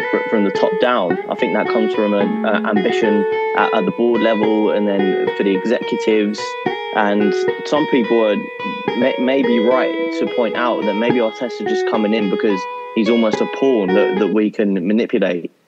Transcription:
0.00 0.51 A4 medium
0.00 0.54 B4 loud
0.55 0.82 G#4 medium
0.55 0.80 A4 medium
0.82 1.34 F#4 medium
1.10 1.65 G#4 loud
1.39 1.66 A4 medium
1.65 1.91 F#4 medium
1.65 1.94 F#4 medium
1.94 2.21 B4 medium
2.21 2.77 A3 medium
2.21 2.72 G#4 medium
2.76 2.83 F#4 medium
2.76 3.04 G#4 medium
2.84 2.89 E4 medium
2.90 3.03 F#4 loud
3.03 3.32 F#4 medium
3.03 3.83 A4 medium
3.32 3.59 A4 medium
3.60 4.12 B4 medium
4.15 4.43 B4 loud
4.43 4.99 G#4 medium
4.43 4.95 A#4 medium
4.99 5.27 F#4 medium
4.99 5.27 G#4 medium
5.27 5.79 F#4 medium
5.27 5.54 A#4 loud
5.55 6.06 A#4 medium
5.82 6.10 A#4 medium
6.11 6.38 F#4 medium
6.38 6.65 B4 loud
6.66 7.23 G#4 medium
6.66 7.18 A#4 medium
7.20 7.49 F#4 medium
7.20 7.49 G#4 medium
7.48 7.77 F#4 medium
7.48 7.75 A#4 loud
7.76 8.28 A#4 medium
7.76 8.04 A#4 medium
8.04 8.57 B4 medium
8.60 8.88 B4 loud
8.88 8.93 G#4 medium
8.88 9.40 A#4 medium
9.02 9.44 C#5 loud
9.43 9.71 G#4 medium
9.43 10.51 B4 loud
9.71 10.24 E4 medium
10.27 10.54 G#4 medium
10.55 10.82 E4 medium
10.82 11.10 A#4 loud
11.10 11.66 G#4 loud
11.10 11.66 G#4 medium
11.66 11.94 F#4 loud
11.66 11.94 F#4 medium
11.94 12.46 G#4 medium
11.94 12.21 G#4 medium
12.22 12.50 G#4 medium
12.50 13.03 B4 medium
13.06 13.33 C#5 loud
13.33 13.86 G#4 medium
13.33 13.86 B4 medium
13.88 14.15 F#4 medium
13.88 14.17 A#4 medium
14.17 14.24 G#4 loud
14.17 14.34 G#4 medium

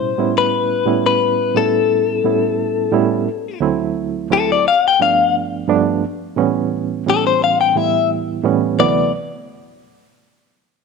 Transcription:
0.00 0.14 A2 medium
0.00 0.14 B2 medium
0.00 0.14 G3 medium
0.00 0.15 C#4 medium
0.00 0.15 E4 medium
0.00 0.34 C5 medium
0.18 0.83 A2 medium
0.18 0.83 G3 medium
0.18 0.83 B3 medium
0.18 0.84 C#4 medium
0.18 0.84 E4 medium
0.38 1.04 B4 medium
0.85 1.51 A2 medium
0.85 1.51 G3 medium
0.85 1.52 B3 medium
0.85 1.52 C#4 medium
0.85 1.52 E4 medium
1.06 1.55 B4 medium
1.54 2.20 A2 medium
1.54 2.20 G3 medium
1.54 2.21 B3 medium
1.54 2.21 C#4 medium
1.54 2.21 E4 medium
1.54 3.59 A4 medium
2.24 2.89 A2 medium
2.24 2.89 G3 medium
2.24 2.90 B3 medium
2.24 2.90 C#4 medium
2.24 2.90 E4 medium
2.92 3.27 A2 medium
2.92 3.27 G3 medium
2.92 3.28 B3 medium
2.92 3.28 C#4 medium
2.92 3.28 E4 medium
3.60 4.26 D2 loud
3.60 4.27 F#3 medium
3.60 4.27 A3 medium
3.60 4.27 C4 medium
3.60 4.27 E4 loud
4.30 4.65 D2 medium
4.30 4.65 F#3 medium
4.30 4.65 A3 medium
4.30 4.66 C4 medium
4.30 4.66 E4 medium
4.30 4.50 A4 loud
4.52 4.66 D5 medium
4.68 4.84 F5 medium
4.88 5.02 G5 medium
4.99 5.65 G2 medium
4.99 5.65 F3 medium
4.99 5.65 A3 medium
4.99 5.66 B3 medium
4.99 5.66 D4 medium
4.99 5.35 F5 medium
5.68 6.03 G2 medium
5.68 6.03 F3 medium
5.68 6.03 A3 medium
5.68 6.04 B3 medium
5.68 6.04 D4 loud
6.36 7.02 A2 medium
6.36 7.03 E3 medium
6.36 7.03 G3 medium
6.36 7.03 B3 medium
6.36 7.03 C#4 loud
7.06 7.72 A2 medium
7.06 7.72 E3 medium
7.06 7.72 G3 medium
7.06 7.72 B3 medium
7.06 7.73 C#4 medium
7.06 7.26 A4 loud
7.27 7.42 C5 medium
7.44 7.60 F5 medium
7.61 7.77 G5 medium
7.75 8.41 A2 medium
7.75 8.41 E3 medium
7.75 8.41 G3 medium
7.75 8.42 B3 medium
7.75 8.42 E4 medium
7.75 8.10 E5 medium
8.44 8.79 A2 medium
8.44 8.78 E3 medium
8.44 8.79 G3 medium
8.44 8.78 B3 medium
8.44 8.80 C#4 loud
8.79 9.12 D2 medium
8.79 9.11 C3 medium
8.79 9.11 E3 medium
8.79 9.11 F#3 medium
8.79 9.11 A3 medium
8.79 9.12 B3 medium
8.79 9.12 D5 medium

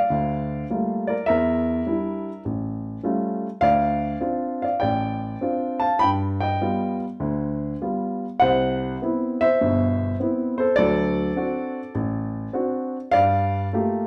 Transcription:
0.00 0.66 D5 medium
0.00 0.65 F5 loud
0.10 0.63 D2 medium
0.10 0.62 D3 medium
0.70 1.12 G3 soft
0.70 1.12 A3 soft
0.70 1.12 A#3 soft
0.70 1.12 F4 medium
1.07 1.27 A#4 medium
1.07 1.26 D5 medium
1.26 1.80 E2 medium
1.26 2.41 A#4 medium
1.26 2.40 E5 medium
1.86 2.28 G3 soft
1.86 2.29 D4 soft
1.86 2.29 E4 medium
2.45 2.96 A1 medium
3.04 3.46 G3 medium
3.04 3.46 A3 soft
3.04 3.46 C#4 soft
3.04 3.46 F4 medium
3.61 4.14 D2 medium
3.61 4.18 D5 medium
3.61 4.17 F5 loud
4.21 4.63 C4 medium
4.21 4.64 D4 medium
4.21 4.64 F4 medium
4.62 4.80 D5 medium
4.62 4.80 F5 medium
4.80 5.34 A1 medium
4.80 5.78 D5 medium
4.80 5.84 G5 medium
5.41 5.84 C4 medium
5.41 5.84 D4 soft
5.41 5.84 F4 medium
5.80 5.99 F5 medium
5.80 6.00 A5 medium
5.99 6.54 G2 medium
5.99 6.10 G5 medium
5.99 6.08 B5 loud
6.40 6.98 D#5 medium
6.40 6.96 G5 medium
6.61 7.03 G3 soft
6.61 7.03 B3 soft
6.61 7.03 F4 medium
7.20 7.73 D2 medium
7.20 7.73 D3 medium
7.82 8.24 G3 soft
7.82 8.24 B3 soft
7.82 8.25 F4 medium
8.40 8.94 C2 medium
8.40 8.98 C5 medium
8.40 8.97 F#5 loud
9.02 9.44 B3 soft
9.02 9.44 C4 soft
9.02 9.45 E4 medium
9.41 10.16 C5 medium
9.41 10.15 E5 loud
9.61 10.13 G1 medium
9.61 10.12 B2 medium
10.20 10.62 B3 soft
10.20 10.62 C4 soft
10.20 10.63 E4 medium
10.58 10.77 A4 medium
10.58 10.76 C5 medium
10.76 11.30 D2 medium
10.76 11.30 F#3 medium
10.76 11.92 A4 medium
10.76 11.90 D5 loud
11.36 11.78 C4 medium
11.36 11.79 D4 soft
11.36 11.79 F#4 medium
11.95 12.46 A1 medium
12.53 12.96 C4 medium
12.53 12.96 D4 soft
12.53 12.96 F#4 medium
13.12 13.65 G2 medium
13.12 13.69 D5 medium
13.12 13.68 F5 loud
13.73 14.07 A3 medium
13.73 14.07 A#3 soft
13.73 14.07 F4 soft
13.73 14.07 G4 medium

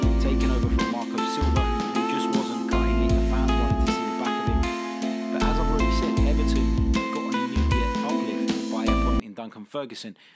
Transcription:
0.00 0.59 A1 medium
0.00 1.90 A3 medium
0.00 1.91 C4 medium
0.00 0.75 D5 loud
0.00 kick loud
0.00 ride medium
0.04 1.92 E4 medium
0.04 1.92 F4 medium
0.41 ride medium
0.63 0.78 C2 medium
0.63 kick loud
0.79 0.89 C5 loud
0.79 snare loud
0.79 ride medium
1.02 ride soft
1.18 1.56 A4 loud
1.18 ride medium
1.41 1.55 D2 medium
1.41 snare soft
1.56 1.96 G#4 loud
1.56 kick loud
1.56 ride medium
1.80 snare medium
1.94 2.10 A3 medium
1.94 2.10 C4 medium
1.94 2.11 E4 medium
1.94 2.11 F4 loud
1.94 2.50 A4 loud
1.94 ride medium
2.33 snare loud
2.33 open hi-hat medium
2.50 2.75 G#4 loud
2.71 3.06 A1 medium
2.71 3.06 A3 loud
2.71 3.06 C4 medium
2.71 3.51 F4 loud
2.71 3.07 F4 loud
2.71 3.07 E5 medium
2.71 ride medium
3.08 3.66 A1 loud
3.08 4.98 A3 medium
3.08 4.99 C4 medium
3.08 5.00 F4 medium
3.08 4.99 E5 medium
3.08 kick loud
3.08 ride medium
3.48 3.84 G#4 medium
3.48 ride medium
3.70 3.85 C2 medium
3.70 kick loud
3.87 4.26 A4 medium
3.87 snare loud
3.87 ride medium
4.25 4.62 G#4 medium
4.25 ride medium
4.47 4.62 D2 medium
4.47 kick loud
4.63 5.36 F4 medium
4.63 ride medium
5.02 5.75 A3 medium
5.02 5.75 C4 medium
5.02 5.76 F4 medium
5.02 5.76 E5 medium
5.02 ride medium
5.40 5.76 E1 medium
5.40 5.80 A4 medium
5.40 snare loud
5.40 ride medium
5.78 5.99 A1 medium
5.78 6.13 A3 medium
5.78 6.14 C4 medium
5.78 6.14 E4 medium
5.78 6.14 F4 loud
5.78 6.95 C5 loud
5.78 ride medium
6.03 snare soft
6.16 6.74 A1 loud
6.16 8.05 A3 medium
6.16 8.06 C4 medium
6.16 8.07 E4 medium
6.16 kick loud
6.16 ride medium
6.56 ride medium
6.78 6.93 C2 medium
6.78 kick loud
6.94 7.31 C5 medium
6.94 snare loud
6.94 ride medium
7.15 ride soft
7.32 7.44 B4 medium
7.32 ride medium
7.55 7.70 D2 medium
7.55 snare soft
7.71 8.88 B4 loud
7.71 kick loud
7.71 ride medium
7.95 snare medium
8.09 8.26 A3 medium
8.09 8.26 B3 medium
8.09 8.26 C4 medium
8.09 8.26 E4 loud
8.09 ride medium
8.48 snare loud
8.48 open hi-hat medium
8.86 9.20 A1 medium
8.86 9.20 A3 loud
8.86 9.20 B3 medium
8.86 9.20 C4 medium
8.86 9.20 E4 loud
8.86 9.20 D5 loud
8.86 ride medium

